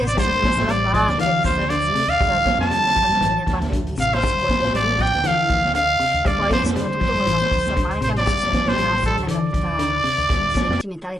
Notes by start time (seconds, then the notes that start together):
Already playing: A1 C3
0.07 D5, closed hi-hat
0.17 D2 G3 C5, kick, closed hi-hat
0.32 closed hi-hat
0.42 F3, kick, snare, closed hi-hat
0.56 A1, snare, closed hi-hat
0.67 A1 G3 D5, closed hi-hat
0.94 F3 D5, kick, closed hi-hat
1.07 D2, snare, closed hi-hat
1.18 D3 E3 F5, closed hi-hat
1.44 D2 F3 C5, kick, snare, closed hi-hat
1.60 snare
1.70 D3 D5, closed hi-hat
1.95 C3, open hi-hat
2.08 D2 F5, closed hi-hat
2.21 D2 G3, kick, closed hi-hat
2.45 D3, kick, snare, closed hi-hat
2.58 F2 A5, snare
2.70 D3 G3, closed hi-hat
2.87 snare
2.95 F3, kick, open hi-hat
3.09 G2, snare, closed hi-hat
3.21 A1 E3, closed hi-hat
3.46 D2 F3, kick, snare, closed hi-hat
3.60 D2, snare, closed hi-hat
3.72 D3, kick, closed hi-hat
3.87 closed hi-hat
3.98 A1 C3 F5, closed hi-hat
4.13 C5, snare, closed hi-hat
4.23 D2 G3, kick, closed hi-hat
4.39 closed hi-hat
4.48 F3, kick, snare, closed hi-hat
4.62 A1, snare, closed hi-hat
4.73 A1 G3 D5, snare, closed hi-hat
4.89 snare
4.99 F3 G5, kick, snare, closed hi-hat
5.12 D2, snare, closed hi-hat
5.24 D3 E3 F5, closed hi-hat
5.49 D2 F3, kick, snare, closed hi-hat
5.65 snare
5.74 D3 F5, closed hi-hat
6.00 C3, muted fingered electric bass stroke, open hi-hat
6.14 D2, closed hi-hat
6.25 D2 G3 D5, kick, closed hi-hat
6.40 snare
6.50 F3 C5, kick, snare, closed hi-hat
6.63 F2, snare
6.74 D3 G3 C5, snare, closed hi-hat
7.00 F3, kick, snare, open hi-hat
7.14 G2, closed hi-hat
7.26 A1 E3, closed hi-hat
7.42 snare
7.51 D2 F3, kick, closed hi-hat
7.65 D2, snare, closed hi-hat
7.76 D3, kick, closed hi-hat
7.91 closed hi-hat
8.01 A1 C3 C5, closed hi-hat
8.16 D5, snare, closed hi-hat
8.26 D2 G3, kick, closed hi-hat
8.42 snare, closed hi-hat
8.52 F3, kick, snare, closed hi-hat
8.66 A1 C5, snare, closed hi-hat
8.76 A1 G3, closed hi-hat
8.94 snare
9.03 F3 A4, kick, closed hi-hat
9.17 D2, closed hi-hat
9.27 D3 E3, closed hi-hat
9.31 D5
9.53 D2 F3, kick, closed hi-hat
9.79 D3, closed hi-hat
10.04 C3, muted fingered electric bass stroke, open hi-hat
10.18 D2, closed hi-hat
10.29 D2 G3, kick, snare, closed hi-hat
10.54 F3, kick, snare, closed hi-hat
10.69 F2, snare